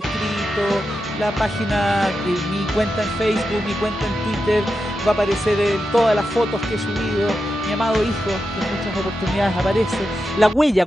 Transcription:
<<
  \new Staff \with { instrumentName = "Lead electric guitar" } { \time 4/4 \key d \lydian \tempo 4 = 91 d''8 e''4 r8 fis''4 d''4 | e''4. cis''8 b'4 b'8 cis''8 | d''8 e''4 r8 fis''4 d''4 | e''4. cis''8 b'4 b'8 cis''8 | }
  \new Staff \with { instrumentName = "Overdriven electric guitar" } { \time 4/4 \key d \lydian <d a d' fis'>8 <d a d' fis'>16 <a d' fis'>16 <d a d' fis'>8 <d a d' fis'>16 <a d' fis'>16 <d a d' fis'>16 <a d' fis'>8 <a d' fis'>16 <d a d' fis'>8 <d a d' fis'>16 <a d' fis'>16 | <e gis b e'>8 <e gis b e'>16 <gis b e'>16 <e gis b e'>8 <e gis b e'>16 <gis b e'>16 <e gis b e'>16 <gis b e'>8 <gis b e'>16 <e gis b e'>8 <e gis b e'>16 <gis b e'>16 | <d a d' fis'>8 <d a d' fis'>16 <a d' fis'>16 <d a d' fis'>8 <d a d' fis'>16 <a d' fis'>16 <d a d' fis'>16 <a d' fis'>8 <a d' fis'>16 <d a d' fis'>8 <d a d' fis'>16 <a d' fis'>16 | <e gis b e'>8 <e gis b e'>16 <gis b e'>16 <e gis b e'>8 <e gis b e'>16 <gis b e'>16 <e gis b e'>16 <gis b e'>8 <gis b e'>16 <e gis b e'>8 <e gis b e'>16 <gis b e'>16 | }
  \new Staff \with { instrumentName = "Steel-string acoustic guitar" } { \time 4/4 \key d \lydian <d a d' fis'>8 <a d' fis'>8 <d a d' fis'>8 <a d' fis'>8 <d a d' fis'>8 <a d' fis'>8 <d a d' fis'>8 <a d' fis'>8 | <e, b, e gis b gis'>8 <e gis b gis'>8 <e gis b gis'>8 <e gis b gis'>8 <e, b, e gis b gis'>8 <e gis b gis'>8 <e gis b gis'>8 <e gis b gis'>8 | <d a d' fis'>8 <a d' fis'>8 <d a d' fis'>8 <a d' fis'>8 <d a d' fis'>8 <a d' fis'>8 <d a d' fis'>8 <a d' fis'>8 | <e, b, e gis b gis'>8 <e gis b gis'>8 <e gis b gis'>8 <e gis b gis'>8 <e, b, e gis b gis'>8 <e gis b gis'>8 <e gis b gis'>8 <e gis b gis'>8 | }
  \new Staff \with { instrumentName = "Overdriven electric guitar" } { \time 4/4 \key d \lydian <d fis a d'>1 | <e gis b e'>1 | <d a d' fis'>1 | <e gis b e'>1 | }
  \new Staff \with { instrumentName = "Fingered electric bass" } { \clef bass \time 4/4 \key d \lydian d,8 d,8 d,8 d,8 a,8 a,,8 d,8 d,8 | e,,8 e,,8 e,,8 e,,8 b,,8 b,,8 e,,8 e,,8 | d,8 d,8 d,8 d,8 a,8 a,,8 d,8 d,8 | e,,8 e,,8 e,,8 e,,8 b,,8 b,,8 e,,8 e,,8 | }
  \new DrumStaff \with { instrumentName = "Drums" } \drummode { \time 4/4 <cymc bd>8 hh8 <hh sn>8 hh8 <hh bd>8 <hh bd>8 <hh sn>8 hh8 | <hh bd>8 hh8 <hh sn>8 hh8 <hh bd>8 <hh bd>8 <hh sn>8 hh8 | <hh bd>8 hh8 <hh sn>8 hh8 <hh bd>8 <hh bd>8 <hh sn>8 hh8 | <hh bd>8 hh8 <hh sn>8 hh8 <hh bd>8 <hh bd>8 <hh sn>8 hh8 | }
>>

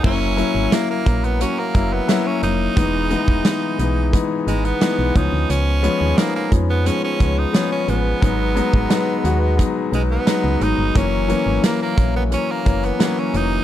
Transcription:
<<
  \new Staff \with { instrumentName = "Tenor saxophone" } { \time 4/4 \key fis \mixolydian \tempo 4 = 88 cis'4 ais16 ais8 b16 cis'16 ais8 b8 cis'16 dis'8~ | dis'2 r8 gis16 b8. dis'8 | cis'4 ais16 ais8 b16 cis'16 cis'8 dis'8 cis'16 b8~ | b2 r8 gis16 b8. dis'8 |
cis'4 ais16 ais8 b16 cis'16 ais8 b8 cis'16 dis'8 | }
  \new Staff \with { instrumentName = "Grand piano" } { \time 4/4 \key fis \mixolydian <dis'' gis''>16 r2. r8. | r1 | r1 | r1 |
r1 | }
  \new Staff \with { instrumentName = "Grand piano" } { \time 4/4 \key fis \mixolydian <fis ais cis' e'>8 <fis ais cis' e'>8 <fis ais cis' e'>8 <fis ais cis' e'>8 <fis ais cis' fis'>8 <fis ais cis' e'>8 <fis ais cis' e'>8 <fis ais cis' e'>8 | <e gis b dis'>8 <e gis b dis'>8 <e gis b dis'>8 <e gis b dis'>8 <e gis b dis'>8 <e gis b dis'>8 <e gis b dis'>8 <eis gis b cis'>8~ | <eis gis b cis'>8 <eis gis b cis'>8 <eis gis b dis'>8 <eis gis b cis'>8 <eis gis b cis'>8 <eis gis b cis'>8 <eis gis b cis'>8 <eis gis b cis'>8 | <fis gis b dis'>8 <fis gis b dis'>8 <fis gis b dis'>8 <fis gis b fis'>8 <fis gis b dis'>8 <fis gis b dis'>8 <fis gis b dis'>8 <fis gis b dis'>8 |
<e fis ais cis'>8 <e fis ais cis'>8 <e fis ais cis'>8 <e fis ais cis'>8 <e fis ais cis'>8 <e fis ais cis'>8 <e fis ais cis'>8 <e fis ais cis'>8 | }
  \new Staff \with { instrumentName = "FM bass" } { \clef bass \time 4/4 \key fis \mixolydian fis,,8. gis,,16 r8 ais,,8. r16 fis,,8 r8 eis,,8 | e,,8. e,,16 r8 b,,8. r16 gis,,8 r16 b,,16 cis,16 d,16 | cis,8. dis,16 r8 eis,8. r16 cis,8 r8 a,,8 | gis,,8. gis,,16 r8 dis,8. r16 b,,8 r16 cis,16 gis,,16 g,,16 |
fis,,8. gis,,16 r8 ais,,8. r16 fis,,8 r8 eis,,8 | }
  \new DrumStaff \with { instrumentName = "Drums" } \drummode { \time 4/4 <cymc bd>8 hh8 <hh sn>8 <hh bd>16 hh16 hh8 <hh bd>8 <hh sn>8 hh8 | <hh bd>8 hh16 bd16 <hh sn>8 hh8 <hh bd>8 hh16 hh16 <hh sn>8 <hh bd>8 | hh8 hh8 <hh sn>8 <hh bd>8 hh8 <hh bd>8 <hh sn>8 hh8 | <hh bd>8 hh16 bd16 <hh sn>8 hh8 <hh bd>8 hh8 <hh sn>8 hh8 |
<hh bd>8 hh8 <hh sn>8 <hh bd>8 hh8 <hh bd>16 hh16 <hh sn>8 hh8 | }
>>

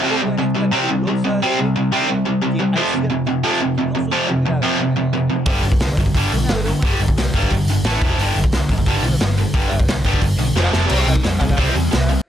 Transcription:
<<
  \new Staff \with { instrumentName = "Overdriven electric guitar" } { \clef bass \time 4/4 \key c \major \tempo 4 = 177 <c g c'>8 <c g>8 <c g>8 <c g>8 <c g c'>8 <c g>8 <c g>8 <c g>8 | <c g c'>8 <c g>8 <c g>8 <c g c'>8 <c g>8 <c g>8 <c g>8 <c g>8 | <f, c f>8 <f, c>8 <f, c>8 <f, c>8 <f, c f>8 <f, c>8 <f, c>8 <f, c>8 | <f, c f>8 <f, c>8 <f, c>8 <f, c f>8 <f, c>8 <f, c>8 <f, c>8 <f, c>8 |
<g, d g>8 <g, d>8 <g, d>8 <g, d>8 <g, d g>8 <g, d>8 <g, d>8 <g, d>8 | <g, d g>8 <g, d>8 <g, d>8 <g, d g>8 <g, d>8 <g, d>8 <a, e a>8 <f, c f>8 | <g, d g>8 <g, d>8 <g, d>8 <g, d>8 <g, d g>8 <g, d>8 <g, d>8 <g, d>8 | <g, d g>8 <g, d>8 <g, d>8 <g, d g>8 <g, d>8 <g, d>8 <f, c f>8 <f, c f>8 |
<c g c'>8 <c g>8 <c g>8 <c g>8 <c g c'>8 <c g>8 <c g>8 <c g>8 | }
  \new Staff \with { instrumentName = "Picked electric bass" } { \clef bass \time 4/4 \key c \major r1 | r1 | r1 | r1 |
g,,8 g,,8 c,8 g,,8 g,,8 b,,8 g,,4 | g,,8 g,,8 c,8 g,,8 g,,8 g,,8 a,,8 f,,8 | g,,8 g,,8 c,8 g,,8 g,,8 b,,8 g,,4 | g,,8 g,,8 c,8 g,,8 g,,8 b,,8 f,,8 f,,8 |
c,8 c,8 f,8 c,8 c,8 e,8 c,4 | }
  \new DrumStaff \with { instrumentName = "Drums" } \drummode { \time 4/4 r4 r4 r4 r4 | r4 r4 r4 r4 | r4 r4 r4 r4 | r4 r4 r4 r4 |
<hho bd>8 hho16 bd16 <hho sn>8 <hho bd>16 bd16 <hho bd>8 hho8 <hho sn>8 hho8 | <hho bd>8 hho16 bd16 <hho sn>8 <hho bd>16 bd16 <hho bd>8 hho8 <hho sn>8 <hho bd>8 | hho8 hho16 bd16 <hho sn>8 <hho bd>16 bd16 <hho bd>8 hho8 <hho sn>8 hho8 | <hho bd>8 hho16 bd16 <hho sn>8 <hho bd>16 bd16 <hho bd>8 hho8 sn8 sn8 |
<cymc hho>8 hho16 bd16 <hho sn>8 <hho bd>16 bd16 <hho bd>8 hho8 <hho sn>8 hho8 | }
>>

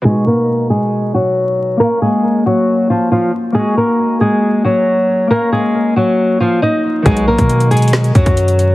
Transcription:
<<
  \new Staff \with { instrumentName = "Nylon-string guitar" } { \time 4/4 \key ces \lydian \tempo 4 = 137 <aes aes'>8 <bes bes'>4 <aes aes'>4 <fis fis'>4. | <bes bes'>8 <aes aes'>4 <ges ges'>4 <f f'>8 <f f'>8 r8 | <aes aes'>8 <bes bes'>4 <aes aes'>4 <ges ges'>4. | <bes bes'>8 <aes aes'>4 <ges ges'>4 <f f'>8 <ees' ees''>4 |
<aes aes'>8 <bes bes'>4 <aes aes'>4 <fis fis'>4. | }
  \new Staff \with { instrumentName = "Harp" } { \time 4/4 \key ces \lydian <b, dis' fis'>1 | <bes des' f''>1 | <bes ees' ges'>1 | <bes des' f''>1 |
<b, dis fis dis'>1 | }
  \new Staff \with { instrumentName = "Brass ensemble" } { \clef bass \time 4/4 \key ces \lydian r1 | r1 | r1 | r1 |
<dis, b, fis>4 r2. | }
  \new Staff \with { instrumentName = "808-style bass" } { \clef bass \time 4/4 \key ces \lydian r1 | r1 | r1 | r1 |
b,,8. b,4.~ b,16 fis,4. | }
  \new DrumStaff \with { instrumentName = "Drums" } \drummode { \time 4/4 r4 r4 r4 r4 | r4 r4 r4 r4 | r4 r4 r4 r4 | r4 r4 r4 r4 |
<hh bd>16 hh8 <hh bd>16 hh16 hh16 hh32 hh32 hh32 hh32 <hh sn>16 hh16 <hh bd>16 <hh bd>16 hh16 hh16 hh8 | }
>>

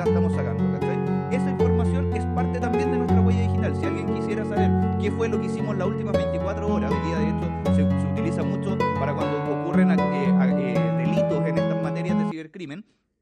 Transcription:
\new Staff \with { instrumentName = "Nylon-string guitar" } { \clef bass \time 4/4 \key fis \minor \tempo 4 = 78 << { a'4 gis'4 a'4. aes'8 | fis'4 e'4 fis'8 r4. | cis''4 b'4 cis''4. b'8 | cis''4 b'4 cis''8 d''8 cis''4 | } \\ { \tuplet 3/2 { fis,8 cis8 fis8 cis8 fis8 cis8 f,8 f8 ces'8 f8 ces'8 f8 } | \tuplet 3/2 { fis,8 cis8 a8 cis8 a8 cis8 fis,8 a8 cis8 a8 cis8 a8 } | \tuplet 3/2 { e,8 e8 gis8 e8 gis8 e8 fis,8 cis8 a8 cis8 a8 cis8 } | \tuplet 3/2 { d8 d'8 fis8 d'8 fis8 d'8 e8 gis8 e'8 gis8 e'8 gis8 } | } >> }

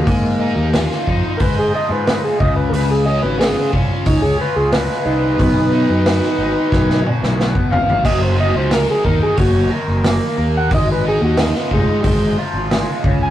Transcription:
<<
  \new Staff \with { instrumentName = "Transistor combo organ" } { \time 4/4 \key des \major \tempo 4 = 90 bes4 r4 <bes' ces''>16 aes'16 ees''16 ces''16 ces''16 aes'16 ees''16 ces''16 | <bes' ces''>16 aes'16 ees''16 ces''16 <ces' aes'>8 r8 ees'16 aes'16 ces''16 aes'16 ces''8 <ees' ces''>8~ | <ees' ces''>2~ <ees' ces''>8 r4 f''8 | ees''16 c''16 ees''16 c''16 bes'16 aes'16 bes'16 aes'16 ges'8 r4 r16 ges''16 |
ees''16 ces''16 aes'16 ges'16 ees'16 ces'16 aes8 <g aes>8 r4 r16 aes''16 | }
  \new Staff \with { instrumentName = "Overdriven electric guitar" } { \time 4/4 \key des \major aes8 ees'8 f'8 ees'8 c''8 f'8 aes8 des8 | des8 des'8 f'8 des'8 des''8 f'8 aes8 f'8 | b8 dis'8 fis'8 dis'8 cis''8 fis'8 b8 fis'8 | ges8 ees'8 bes'8 ees'8 des''8 bes'8 bes8 bes'8 |
aes8 ees'8 f'8 ees'8 c''8 f'8 aes8 des8 | }
  \new Staff \with { instrumentName = "Fingered electric bass" } { \clef bass \time 4/4 \key des \major aes,8. ees,8 r16 f,16 r16 aes,8 r16 aes,8 r16 des,8 | des,8. aes,,8 r16 c,16 r16 des,8 r16 des,8 r16 c,8 | b,,8. fis,8 r16 aes,,16 r16 b,,8 r16 b,,8 r16 aes,,8 | ges,,8. des,8 r16 ees,16 r16 ges,,8 r16 ges,,8 r16 ees,8 |
aes,,8. ees,8 r16 f,,16 r16 aes,,8 r16 aes,,8 r16 des,8 | }
  \new DrumStaff \with { instrumentName = "Drums" } \drummode { \time 4/4 <hho bd>4 <hho sn>16 sn16 bd8 <hho bd>4 <hho sn>8 bd8 | hho4 <hho sn>8 bd8 <hho bd>4 <hho sn>16 sn8. | <hho bd>4 <hho sn>16 sn8. <bd sn>16 sn16 toml16 sn16 sn16 bd16 tomfh16 tomfh16 | <cymc hho bd>4 <hho sn>8 bd8 <hho bd>4 <hho sn>4 |
<hho bd>4 <hho sn>16 sn16 bd8 <hho bd>4 <hho sn>8 bd8 | }
>>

